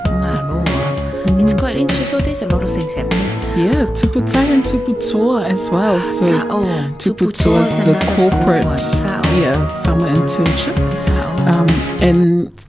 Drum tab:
CC |----------------|----------------|----------------|x---------------|
HH |x-x-x-x-x-x-x-x-|x-x-x-x-x-x-x-x-|----------------|xxxxxxxxxxxxxxxx|
SD |----o-------o---|----o-------o---|----------------|----o-------o---|
BD |o-------o-o---o-|o-------o-o-----|----------------|o-----o-o-o-----|

CC |----------------|
HH |xxxxxxxxxxxxxxxx|
SD |----o-------o---|
BD |o-----o-o-------|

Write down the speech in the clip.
Mahaloa. Mm-hmm. It's quite interesting. So there's a lot of things happening. Yeah, Tuputai and Tuputoa as well. So Sa'o. Tuputoa is the corporate one. Yeah summer internship. Um, and